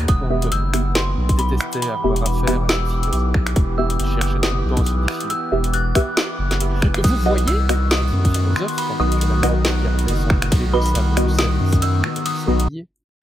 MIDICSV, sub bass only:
0, 0, Header, 1, 2, 480
1, 0, Start_track
1, 0, Key_signature, 1, "minor"
1, 0, Tempo, 434783
1, 92, Time_signature, 4, 2, 24, 8
1, 14008, End_track
2, 0, Start_track
2, 0, Title_t, "Sub bass"
2, 0, Program_c, 0, 38
2, 93, Note_on_c, 0, 28, 95
2, 555, Note_off_c, 0, 28, 0
2, 573, Note_on_c, 0, 30, 96
2, 1275, Note_off_c, 0, 30, 0
2, 1293, Note_on_c, 0, 35, 95
2, 1755, Note_off_c, 0, 35, 0
2, 2252, Note_on_c, 0, 28, 99
2, 2715, Note_off_c, 0, 28, 0
2, 2732, Note_on_c, 0, 28, 95
2, 3435, Note_off_c, 0, 28, 0
2, 3453, Note_on_c, 0, 35, 97
2, 3915, Note_off_c, 0, 35, 0
2, 3932, Note_on_c, 0, 28, 98
2, 4395, Note_off_c, 0, 28, 0
2, 4412, Note_on_c, 0, 30, 98
2, 5115, Note_off_c, 0, 30, 0
2, 5132, Note_on_c, 0, 35, 97
2, 5595, Note_off_c, 0, 35, 0
2, 6093, Note_on_c, 0, 28, 99
2, 6555, Note_off_c, 0, 28, 0
2, 7052, Note_on_c, 0, 30, 96
2, 7755, Note_off_c, 0, 30, 0
2, 7773, Note_on_c, 0, 35, 101
2, 8235, Note_off_c, 0, 35, 0
2, 8251, Note_on_c, 0, 36, 97
2, 8954, Note_off_c, 0, 36, 0
2, 8971, Note_on_c, 0, 42, 97
2, 9434, Note_off_c, 0, 42, 0
2, 9931, Note_on_c, 0, 35, 95
2, 10395, Note_off_c, 0, 35, 0
2, 10410, Note_on_c, 0, 35, 97
2, 11114, Note_off_c, 0, 35, 0
2, 11131, Note_on_c, 0, 30, 100
2, 11594, Note_off_c, 0, 30, 0
2, 11612, Note_on_c, 0, 35, 99
2, 12075, Note_off_c, 0, 35, 0
2, 12091, Note_on_c, 0, 36, 99
2, 12794, Note_off_c, 0, 36, 0
2, 12811, Note_on_c, 0, 42, 98
2, 13275, Note_off_c, 0, 42, 0
2, 13771, Note_on_c, 0, 35, 96
2, 14008, Note_off_c, 0, 35, 0
2, 14008, End_track
0, 0, End_of_file